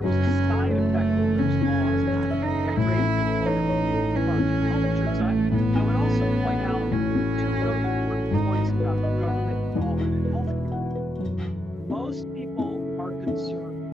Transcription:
0.03 F#1 F#2 E3 C#4 A4
0.27 C#4
0.49 A4
0.71 A3 C#5
0.94 E5
1.17 A4
1.39 C#3 C#4
1.62 C#4
1.85 A4
2.07 C#5
2.31 E5
2.43 D#4
2.53 A4
2.76 A1 A2 E4
2.99 C#4
3.22 A4
3.46 D#4 C#5
3.69 C#5
3.93 A4
4.16 E3 C#4
4.38 C#4
4.61 A4
4.84 C#5
5.06 E5
5.19 A3
5.29 A4
5.52 A2 B3 E4 F#4 A4
5.75 C#4
5.98 A4
6.22 C#5
6.45 F#5
6.68 A4
6.91 A2 C#4
7.15 C#4
7.38 A4
7.62 C#5
7.84 F#5
8.07 A4
8.31 G#1 G#2 D#4 B4
8.55 D#4
8.68 B3
8.80 B4
9.03 D#5
9.28 F#5
9.51 B4
9.75 E1 E2 G#3 E4
10.01 E4
10.25 B4
10.47 E5
10.72 F#5
10.95 B4
11.19 F#2 E3 C#4 A4 E5
11.90 D#3 C#4 A4 E5
12.59 C#3 C#4 E4 A4
13.27 E3 C#4 A4 E5
13.62 D#3

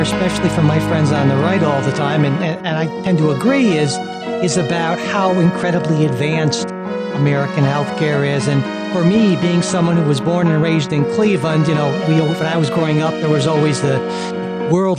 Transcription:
Already playing: G#1 F#3 G#3 D#4 B4 F#5
0.12 G#3
0.38 D#4
0.64 G#3
0.89 F#3
1.16 F#3
1.41 G#3
1.68 G#3
1.94 F#4
2.19 F#3
2.44 D#3 F#3
2.70 A#3 A#4
2.79 A#4
2.96 F#3
3.21 F#3 C#5
3.47 A#3 D#5
3.73 F#5
4.01 F#3
4.25 A#3 E5
4.51 F#4 D#5
4.78 A#3 D#5
5.03 F#3
5.28 F#3
5.54 A#3
5.80 D#5
6.06 F#3
6.32 A#3
6.58 F#3 G#3
6.84 G#3 B4
7.10 F#3
7.15 B4
7.36 F#3 C#5
7.62 G#3 D#5
7.89 B4 F#5
8.14 F#3 E5
8.40 G#3 D#5
8.66 D#4
8.91 G#3
9.17 F#3
9.42 F#3
9.68 G#3
9.94 G#4
10.20 F#3
10.46 G#3
10.72 F#3
10.87 D#4
10.98 A#3 A#4
11.03 A#4
11.15 F#5
11.24 F#3
11.49 F#3 C#5
11.76 A#3 D#5
12.02 C#5 F#5
12.27 F#3
12.53 A#3 E5
12.79 D#4 D#5
13.04 A#3 D#5
13.30 F#3
13.56 F#3
13.83 A#3
14.08 A#4
14.34 F#3
14.60 A#3

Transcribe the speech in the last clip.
especially from my friends on the right all the time, and, and, and I tend to agree, is is about how incredibly advanced American healthcare is. And for me, being someone who was born and raised in Cleveland, you know, we when I was growing up, there was always the world